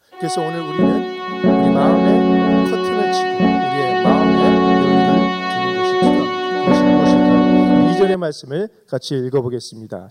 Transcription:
0, 0, Header, 1, 3, 480
1, 0, Start_track
1, 0, Key_signature, 3, "minor"
1, 0, Tempo, 652174
1, 125, Time_signature, 4, 2, 24, 8
1, 5994, End_track
2, 0, Start_track
2, 0, Title_t, "Violin section"
2, 0, Program_c, 0, 48
2, 115, Note_on_c, 0, 66, 70
2, 119, Note_off_c, 0, 66, 0
2, 119, Note_on_c, 0, 66, 68
2, 5994, Note_off_c, 0, 66, 0
2, 5994, End_track
3, 0, Start_track
3, 0, Title_t, "Tine electric piano"
3, 0, Program_c, 1, 4
3, 580, Note_on_c, 1, 54, 71
3, 598, Note_on_c, 1, 57, 61
3, 612, Note_on_c, 1, 61, 76
3, 678, Note_off_c, 1, 54, 0
3, 687, Note_off_c, 1, 57, 0
3, 694, Note_off_c, 1, 61, 0
3, 1059, Note_on_c, 1, 54, 78
3, 1076, Note_on_c, 1, 57, 73
3, 1091, Note_on_c, 1, 61, 86
3, 1287, Note_off_c, 1, 54, 0
3, 1296, Note_off_c, 1, 57, 0
3, 1297, Note_on_c, 1, 54, 70
3, 1304, Note_off_c, 1, 61, 0
3, 1314, Note_on_c, 1, 57, 66
3, 1331, Note_on_c, 1, 61, 80
3, 1767, Note_off_c, 1, 54, 0
3, 1775, Note_off_c, 1, 57, 0
3, 1779, Note_on_c, 1, 54, 58
3, 1784, Note_off_c, 1, 61, 0
3, 1793, Note_on_c, 1, 57, 58
3, 1813, Note_on_c, 1, 61, 71
3, 1929, Note_off_c, 1, 54, 0
3, 1936, Note_off_c, 1, 57, 0
3, 1946, Note_off_c, 1, 61, 0
3, 2502, Note_on_c, 1, 54, 73
3, 2518, Note_on_c, 1, 57, 65
3, 2536, Note_on_c, 1, 61, 80
3, 2599, Note_off_c, 1, 54, 0
3, 2607, Note_off_c, 1, 57, 0
3, 2616, Note_off_c, 1, 61, 0
3, 2981, Note_on_c, 1, 54, 77
3, 2995, Note_on_c, 1, 57, 80
3, 3011, Note_on_c, 1, 61, 87
3, 3208, Note_off_c, 1, 54, 0
3, 3216, Note_off_c, 1, 57, 0
3, 3224, Note_off_c, 1, 61, 0
3, 3224, Note_on_c, 1, 54, 72
3, 3243, Note_on_c, 1, 57, 66
3, 3257, Note_on_c, 1, 61, 82
3, 3690, Note_off_c, 1, 54, 0
3, 3700, Note_off_c, 1, 57, 0
3, 3707, Note_off_c, 1, 61, 0
3, 3707, Note_on_c, 1, 54, 60
3, 3728, Note_on_c, 1, 57, 55
3, 3744, Note_on_c, 1, 61, 67
3, 3853, Note_off_c, 1, 54, 0
3, 3863, Note_off_c, 1, 57, 0
3, 3871, Note_off_c, 1, 61, 0
3, 4429, Note_on_c, 1, 54, 73
3, 4445, Note_on_c, 1, 59, 67
3, 4461, Note_on_c, 1, 62, 78
3, 4523, Note_off_c, 1, 54, 0
3, 4531, Note_off_c, 1, 59, 0
3, 4539, Note_off_c, 1, 62, 0
3, 4909, Note_on_c, 1, 54, 89
3, 4923, Note_on_c, 1, 59, 75
3, 4939, Note_on_c, 1, 62, 92
3, 5133, Note_off_c, 1, 54, 0
3, 5140, Note_off_c, 1, 59, 0
3, 5148, Note_off_c, 1, 62, 0
3, 5149, Note_on_c, 1, 54, 75
3, 5167, Note_on_c, 1, 59, 64
3, 5183, Note_on_c, 1, 62, 77
3, 5613, Note_off_c, 1, 54, 0
3, 5622, Note_off_c, 1, 59, 0
3, 5630, Note_off_c, 1, 62, 0
3, 5630, Note_on_c, 1, 54, 64
3, 5648, Note_on_c, 1, 59, 56
3, 5664, Note_on_c, 1, 62, 69
3, 5775, Note_off_c, 1, 54, 0
3, 5784, Note_off_c, 1, 59, 0
3, 5791, Note_off_c, 1, 62, 0
3, 5994, End_track
0, 0, End_of_file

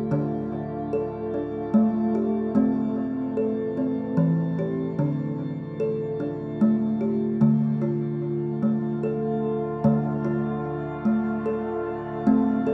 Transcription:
0, 0, Header, 1, 3, 480
1, 0, Start_track
1, 0, Key_signature, -1, "minor"
1, 0, Tempo, 810811
1, 69, Time_signature, 3, 2, 24, 8
1, 7536, End_track
2, 0, Start_track
2, 0, Title_t, "Kalimba"
2, 0, Program_c, 0, 108
2, 0, Note_on_c, 0, 67, 66
2, 66, Note_on_c, 0, 50, 80
2, 70, Note_off_c, 0, 67, 0
2, 70, Note_on_c, 0, 62, 78
2, 550, Note_off_c, 0, 62, 0
2, 551, Note_on_c, 0, 69, 72
2, 791, Note_off_c, 0, 69, 0
2, 793, Note_on_c, 0, 62, 66
2, 810, Note_off_c, 0, 50, 0
2, 1029, Note_on_c, 0, 57, 92
2, 1273, Note_off_c, 0, 62, 0
2, 1273, Note_on_c, 0, 67, 71
2, 1401, Note_off_c, 0, 57, 0
2, 1509, Note_on_c, 0, 57, 80
2, 1513, Note_off_c, 0, 67, 0
2, 1514, Note_on_c, 0, 60, 77
2, 1994, Note_off_c, 0, 60, 0
2, 1996, Note_on_c, 0, 69, 73
2, 2233, Note_on_c, 0, 60, 68
2, 2234, Note_off_c, 0, 69, 0
2, 2252, Note_off_c, 0, 57, 0
2, 2470, Note_on_c, 0, 52, 90
2, 2713, Note_off_c, 0, 60, 0
2, 2716, Note_on_c, 0, 67, 68
2, 2841, Note_off_c, 0, 52, 0
2, 2952, Note_on_c, 0, 62, 75
2, 2954, Note_off_c, 0, 67, 0
2, 2954, Note_on_c, 0, 50, 80
2, 3433, Note_off_c, 0, 62, 0
2, 3433, Note_on_c, 0, 69, 69
2, 3671, Note_on_c, 0, 62, 68
2, 3673, Note_off_c, 0, 69, 0
2, 3694, Note_off_c, 0, 50, 0
2, 3915, Note_on_c, 0, 57, 86
2, 4149, Note_on_c, 0, 67, 67
2, 4152, Note_off_c, 0, 62, 0
2, 4284, Note_off_c, 0, 57, 0
2, 4386, Note_on_c, 0, 57, 87
2, 4389, Note_on_c, 0, 50, 85
2, 4390, Note_off_c, 0, 67, 0
2, 4627, Note_on_c, 0, 65, 73
2, 4629, Note_off_c, 0, 57, 0
2, 5107, Note_on_c, 0, 57, 72
2, 5108, Note_off_c, 0, 65, 0
2, 5130, Note_off_c, 0, 50, 0
2, 5348, Note_on_c, 0, 69, 72
2, 5349, Note_off_c, 0, 57, 0
2, 5826, Note_on_c, 0, 57, 85
2, 5827, Note_on_c, 0, 50, 91
2, 5828, Note_off_c, 0, 69, 0
2, 6066, Note_on_c, 0, 65, 73
2, 6067, Note_off_c, 0, 57, 0
2, 6543, Note_on_c, 0, 57, 75
2, 6546, Note_off_c, 0, 65, 0
2, 6567, Note_off_c, 0, 50, 0
2, 6783, Note_on_c, 0, 69, 68
2, 6785, Note_off_c, 0, 57, 0
2, 7262, Note_on_c, 0, 60, 90
2, 7263, Note_off_c, 0, 69, 0
2, 7264, Note_on_c, 0, 57, 85
2, 7499, Note_on_c, 0, 69, 73
2, 7503, Note_off_c, 0, 60, 0
2, 7536, Note_off_c, 0, 57, 0
2, 7536, Note_off_c, 0, 69, 0
2, 7536, End_track
3, 0, Start_track
3, 0, Title_t, "Ambient pad"
3, 0, Program_c, 1, 92
3, 0, Note_on_c, 1, 50, 74
3, 0, Note_on_c, 1, 57, 68
3, 0, Note_on_c, 1, 65, 81
3, 1489, Note_off_c, 1, 65, 0
3, 1491, Note_off_c, 1, 50, 0
3, 1507, Note_on_c, 1, 52, 73
3, 1510, Note_on_c, 1, 60, 78
3, 2932, Note_off_c, 1, 57, 0
3, 2936, Note_off_c, 1, 52, 0
3, 2938, Note_off_c, 1, 60, 0
3, 2950, Note_on_c, 1, 57, 60
3, 2950, Note_on_c, 1, 65, 79
3, 2952, Note_on_c, 1, 50, 69
3, 4376, Note_off_c, 1, 57, 0
3, 4376, Note_off_c, 1, 65, 0
3, 4378, Note_off_c, 1, 50, 0
3, 4392, Note_on_c, 1, 50, 73
3, 4393, Note_on_c, 1, 65, 77
3, 4396, Note_on_c, 1, 57, 69
3, 7241, Note_off_c, 1, 50, 0
3, 7242, Note_off_c, 1, 65, 0
3, 7263, Note_on_c, 1, 60, 68
3, 7264, Note_on_c, 1, 64, 81
3, 7536, Note_off_c, 1, 57, 0
3, 7536, Note_off_c, 1, 60, 0
3, 7536, Note_off_c, 1, 64, 0
3, 7536, End_track
0, 0, End_of_file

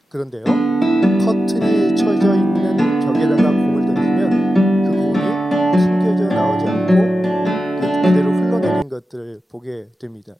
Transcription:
0, 0, Header, 1, 2, 480
1, 0, Start_track
1, 0, Tempo, 584226
1, 375, Time_signature, 4, 2, 24, 8
1, 7247, End_track
2, 0, Start_track
2, 0, Title_t, "Steel-string acoustic guitar"
2, 0, Program_c, 0, 25
2, 376, Note_on_c, 0, 50, 44
2, 383, Note_on_c, 0, 59, 35
2, 670, Note_on_c, 0, 64, 38
2, 840, Note_off_c, 0, 59, 0
2, 840, Note_on_c, 0, 55, 40
2, 843, Note_on_c, 0, 59, 36
2, 1316, Note_off_c, 0, 50, 0
2, 1319, Note_on_c, 0, 50, 40
2, 1323, Note_off_c, 0, 64, 0
2, 1326, Note_on_c, 0, 64, 35
2, 1624, Note_off_c, 0, 59, 0
2, 1636, Note_on_c, 0, 59, 32
2, 1800, Note_off_c, 0, 55, 0
2, 1809, Note_on_c, 0, 55, 42
2, 2088, Note_off_c, 0, 64, 0
2, 2097, Note_on_c, 0, 64, 36
2, 2269, Note_off_c, 0, 64, 0
2, 2272, Note_off_c, 0, 55, 0
2, 2278, Note_off_c, 0, 59, 0
2, 2283, Note_off_c, 0, 50, 0
2, 2286, Note_on_c, 0, 50, 47
2, 2290, Note_on_c, 0, 59, 41
2, 2586, Note_on_c, 0, 64, 41
2, 2770, Note_off_c, 0, 59, 0
2, 2774, Note_on_c, 0, 55, 43
2, 2780, Note_on_c, 0, 59, 37
2, 3247, Note_off_c, 0, 50, 0
2, 3250, Note_off_c, 0, 64, 0
2, 3250, Note_on_c, 0, 50, 41
2, 3259, Note_on_c, 0, 64, 35
2, 3533, Note_off_c, 0, 59, 0
2, 3543, Note_on_c, 0, 59, 35
2, 3732, Note_off_c, 0, 55, 0
2, 3742, Note_on_c, 0, 55, 42
2, 4033, Note_off_c, 0, 64, 0
2, 4046, Note_on_c, 0, 64, 38
2, 4191, Note_off_c, 0, 59, 0
2, 4198, Note_off_c, 0, 55, 0
2, 4203, Note_off_c, 0, 64, 0
2, 4222, Note_off_c, 0, 50, 0
2, 4225, Note_on_c, 0, 50, 49
2, 4230, Note_on_c, 0, 57, 41
2, 4528, Note_on_c, 0, 62, 40
2, 4705, Note_on_c, 0, 54, 43
2, 4709, Note_off_c, 0, 57, 0
2, 4712, Note_on_c, 0, 57, 37
2, 5175, Note_on_c, 0, 45, 42
2, 5177, Note_off_c, 0, 62, 0
2, 5180, Note_on_c, 0, 62, 43
2, 5466, Note_off_c, 0, 57, 0
2, 5475, Note_on_c, 0, 57, 38
2, 5642, Note_off_c, 0, 54, 0
2, 5652, Note_on_c, 0, 54, 47
2, 5943, Note_off_c, 0, 62, 0
2, 5946, Note_on_c, 0, 62, 43
2, 6112, Note_off_c, 0, 54, 0
2, 6113, Note_off_c, 0, 45, 0
2, 6120, Note_off_c, 0, 50, 0
2, 6121, Note_off_c, 0, 57, 0
2, 6123, Note_on_c, 0, 50, 48
2, 6131, Note_on_c, 0, 57, 43
2, 6423, Note_off_c, 0, 62, 0
2, 6426, Note_on_c, 0, 62, 43
2, 6593, Note_off_c, 0, 57, 0
2, 6599, Note_on_c, 0, 54, 49
2, 6603, Note_on_c, 0, 57, 41
2, 7080, Note_off_c, 0, 62, 0
2, 7086, Note_on_c, 0, 45, 43
2, 7090, Note_on_c, 0, 62, 45
2, 7247, Note_off_c, 0, 45, 0
2, 7247, Note_off_c, 0, 50, 0
2, 7247, Note_off_c, 0, 54, 0
2, 7247, Note_off_c, 0, 57, 0
2, 7247, Note_off_c, 0, 62, 0
2, 7247, End_track
0, 0, End_of_file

